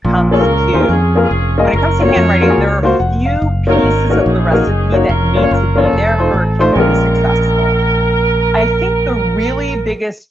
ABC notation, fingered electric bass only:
X:1
M:4/4
L:1/8
Q:"Swing" 1/4=144
K:Bbm
V:1 name="Fingered electric bass" clef=bass
B,,,2 D,, E,, F,,2 F,,,2 | G,,,2 F,,2 D,,2 F,,,2 | G,,,2 A,,,2 B,,,2 G,,,2 | F,,,2 G,,,2 F,,,2 =A,,,2 |
B,,,8- | B,,,8 |]